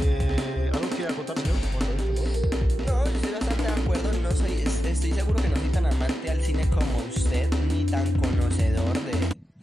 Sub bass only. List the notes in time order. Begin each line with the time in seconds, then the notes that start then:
Already playing: C#2
0.56 C#2
1.45 G1
1.99 A#1
3.42 A#1
4.31 A1
4.84 C2
6.27 C2
6.63 A1
7.16 D2
7.70 F2
9.13 F2